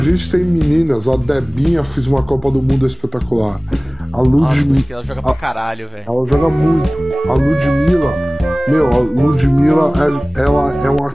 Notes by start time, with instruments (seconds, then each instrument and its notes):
0.09 fingered electric bass E2, kick, closed hi-hat
0.35 fingered electric bass E2, open hi-hat
0.61 fingered electric bass D#2, kick, snare, closed hi-hat
0.87 open hi-hat
1.01 snare
1.13 fingered electric bass C#2, kick, closed hi-hat
1.39 fingered electric bass D#2, open hi-hat
1.65 fingered electric bass C#2, kick, snare, closed hi-hat
1.91 fingered electric bass C2, open hi-hat
2.17 fingered electric bass C#2, kick, closed hi-hat
2.44 fingered electric bass C#2, open hi-hat
2.70 fingered electric bass C2, kick, snare, closed hi-hat
2.96 open hi-hat
3.21 fingered electric bass A#1, kick, closed hi-hat
3.48 fingered electric bass G#1, open hi-hat
3.73 fingered electric bass C#2, kick, snare, closed hi-hat
3.99 fingered electric bass E2, open hi-hat
4.25 fingered electric bass E2, kick, closed hi-hat
4.51 fingered electric bass E2, open hi-hat
4.76 kick, snare, closed hi-hat
5.02 fingered electric bass C#2, open hi-hat
5.28 kick, crash
6.27 alto flute G4
6.32 fingered electric bass D2, clean electric guitar E4 F#4 C#5, alto flute F#4, kick, crash
6.46 muted clean electric guitar stroke
6.58 fingered electric bass D2, clean electric guitar E4 F#4 C#5, open hi-hat
6.72 clean electric guitar E4 F#4 C#5
6.84 alto flute A4, kick, snare, closed hi-hat
6.98 fingered electric bass E2, muted clean electric guitar stroke
7.11 clean electric guitar E4 F#4 C#5, open hi-hat
7.24 fingered electric bass F#2, muted clean electric guitar stroke
7.36 fingered electric bass E2, alto flute C#5, kick, closed hi-hat
7.50 muted clean electric guitar stroke
7.62 fingered electric bass C#2, clean electric guitar E4 F#4 C#5, open hi-hat
7.75 muted clean electric guitar stroke
7.88 alto flute D5, muted clean electric guitar stroke, kick, snare, closed hi-hat
8.02 fingered electric bass C#2, clean electric guitar E4 F#4 C#5
8.14 fingered electric bass F2, muted clean electric guitar stroke, open hi-hat
8.28 fingered electric bass E2, muted clean electric guitar stroke
8.40 fingered electric bass F2, clean electric guitar F4 A4 D5, alto flute C5, kick, closed hi-hat
8.53 muted clean electric guitar stroke
8.66 clean electric guitar F4 A4 D5, open hi-hat
8.80 fingered electric bass D2, clean electric guitar F4 A4 D5, alto flute B4
8.92 kick, snare, closed hi-hat
9.06 muted clean electric guitar stroke
9.17 fingered electric bass F2, clean electric guitar F4 A4 D5, alto flute A4, open hi-hat
9.31 muted clean electric guitar stroke, snare
9.43 alto flute F4, kick, closed hi-hat
9.58 fingered electric bass F2, muted clean electric guitar stroke
9.69 fingered electric bass F3, clean electric guitar F4 A4 D5, open hi-hat
9.83 muted clean electric guitar stroke
9.95 fingered electric bass F3, muted clean electric guitar stroke, kick, snare, closed hi-hat
10.09 clean electric guitar F4 A4 D5
10.21 fingered electric bass F2, muted clean electric guitar stroke, open hi-hat
10.35 fingered electric bass C#2, muted clean electric guitar stroke
10.46 fingered electric bass D2, clean electric guitar E4 F#4 C#5, alto flute F#4, kick, closed hi-hat
10.61 muted clean electric guitar stroke
10.73 fingered electric bass D2, clean electric guitar E4 F#4 C#5, open hi-hat
10.87 clean electric guitar E4 F#4 C#5